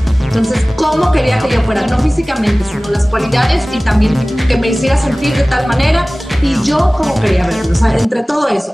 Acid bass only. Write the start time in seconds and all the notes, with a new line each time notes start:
0.07 A2
0.20 C3
0.31 A2
0.68 A2
1.03 A2
1.16 C3
1.27 A2
1.40 A3
1.51 A2
1.64 A2
1.75 C4
1.88 G2
1.99 C3
2.47 A#2
2.60 G3
2.71 C3
3.19 C4
3.32 C3
3.43 A#2
3.56 G3
3.67 C4
3.91 C3
4.04 D#3
4.15 C3
4.52 C3
4.87 C3
5.00 D#3
5.11 C3
5.24 C3
5.35 C3
5.48 C3
5.59 C3
5.72 C3
5.83 A2
6.31 G2
6.44 E3
6.55 A2
7.03 A3
7.16 A2
7.40 E3
7.51 A3
7.75 A2
7.88 C3
7.99 A2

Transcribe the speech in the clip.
Entonces, ¿cómo quería que yo fuera? No físicamente, sino las cualidades y también que me hiciera sentir de tal manera y yo cómo quería verlo, o sea, entre todo eso.